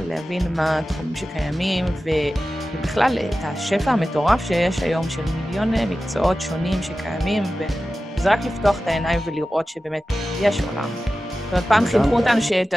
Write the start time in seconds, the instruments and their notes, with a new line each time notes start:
0.16 overdriven electric guitar G3 D4 G4 A#4, closed hi-hat
0.40 fingered electric bass D2, kick, closed hi-hat
0.54 snare
0.66 overdriven electric guitar D3 D4 F4 A4, closed hi-hat
0.90 fingered electric bass D2, kick, snare, closed hi-hat
1.15 fingered electric bass A1, overdriven electric guitar D3 D4 F4 A4, closed hi-hat
1.39 fingered electric bass D2, kick, snare
1.51 fingered electric bass C2, snare
1.64 overdriven electric guitar D3 D4 F4 A4
1.75 fingered electric bass C2, high tom
1.87 kick, mid tom
2.12 overdriven electric guitar D3 D4 F4 A4, floor tom
2.23 floor tom
2.36 fingered electric bass D#2, overdriven electric guitar D#3 A#3 G4, clean electric guitar D5, kick, crash
2.60 closed hi-hat
2.72 fingered electric bass D2
2.84 fingered electric bass D2, overdriven electric guitar D4, clean electric guitar D#5, kick, snare, closed hi-hat
3.08 fingered electric bass D#2, overdriven electric guitar D#3, closed hi-hat
3.20 fingered electric bass G2
3.32 overdriven electric guitar A#3, clean electric guitar G5, kick, closed hi-hat
3.55 overdriven electric guitar D#3, clean electric guitar F5, closed hi-hat
3.79 fingered electric bass D#3, overdriven electric guitar A#3, kick, snare, closed hi-hat
3.84 clean electric guitar D#5
4.04 overdriven electric guitar D4, clean electric guitar D5, closed hi-hat
4.28 fingered electric bass A#1, overdriven electric guitar A#2 D3, kick, closed hi-hat
4.32 overdriven electric guitar A#3 D4 F4
4.53 closed hi-hat
4.65 fingered electric bass A#1
4.78 overdriven electric guitar C4, kick, snare, closed hi-hat
5.03 fingered electric bass C2, overdriven electric guitar C3 D#3 G3 C4 G4, closed hi-hat
5.27 overdriven electric guitar A#3, kick, closed hi-hat
5.52 fingered electric bass C2, overdriven electric guitar D#3, closed hi-hat
5.75 fingered electric bass C2, overdriven electric guitar A#3, kick, snare, closed hi-hat
6.00 overdriven electric guitar C4, closed hi-hat
6.12 fingered electric bass D2
6.24 fingered electric bass D#2, overdriven electric guitar D#3 A#3 G4, clean electric guitar D5, kick, closed hi-hat
6.49 closed hi-hat
6.60 fingered electric bass D2
6.72 fingered electric bass D2, overdriven electric guitar D4, clean electric guitar D#5, kick, snare, closed hi-hat
6.97 fingered electric bass D#2, overdriven electric guitar D#3, snare, closed hi-hat
7.09 fingered electric bass G2
7.21 overdriven electric guitar A#3, clean electric guitar G5, kick, closed hi-hat
7.45 overdriven electric guitar D#3, closed hi-hat
7.69 fingered electric bass C2, overdriven electric guitar A#3, clean electric guitar D5, kick, snare, closed hi-hat
7.94 overdriven electric guitar D4, closed hi-hat
8.16 fingered electric bass A#1, overdriven electric guitar A#2 D3 A#3 D4 F4, clean electric guitar F5, kick, closed hi-hat
8.42 closed hi-hat
8.53 fingered electric bass G1
8.65 overdriven electric guitar C4, kick, snare, closed hi-hat
8.90 fingered electric bass F1, overdriven electric guitar F2, clean electric guitar A#5, snare, closed hi-hat
9.13 kick, crash
10.10 fingered electric bass A#1, overdriven electric guitar A#2 D3 A#3 D4 F4, clean electric guitar A#4, kick, crash, tambourine
10.23 snare
10.34 overdriven electric guitar D3 A#3 D4 F4, open hi-hat, tambourine
10.46 fingered electric bass G2
10.58 overdriven electric guitar A#2 D3 A#3 D4 F4, clean electric guitar C5, kick, snare, tambourine
10.71 fingered electric bass A#2, tambourine
10.83 overdriven electric guitar A#3 D4 F4, clean electric guitar D5, open hi-hat, tambourine
10.96 tambourine
11.07 fingered electric bass G1, overdriven electric guitar D3 A#3 D4 F4, clean electric guitar D5, kick
11.30 fingered electric bass G1, overdriven electric guitar A#2 D3 A#3 D4 F4, open hi-hat, tambourine
11.55 overdriven electric guitar D3 A#3 D4 F4, kick, snare, tambourine
11.68 fingered electric bass F2
11.80 overdriven electric guitar A#3 D4 F4, open hi-hat, tambourine
11.92 fingered electric bass C2
12.03 fingered electric bass D2, overdriven electric guitar D3 A3 D4, clean electric guitar F5, kick, tambourine
12.07 overdriven electric guitar F4
12.17 snare
12.28 overdriven electric guitar D3 A3 D4 F4, open hi-hat, tambourine
12.41 fingered electric bass D3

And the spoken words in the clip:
להבין מה התחומים שקיימים, ו, ובכלל את השפע המטורף שיש היום של מיליון מקצועות שונים שקיימים, וזה רק לפתוח את העיניים ולראות שבאמת יש עולם. זאת אומרת, פעם חינכו אותנו שאתה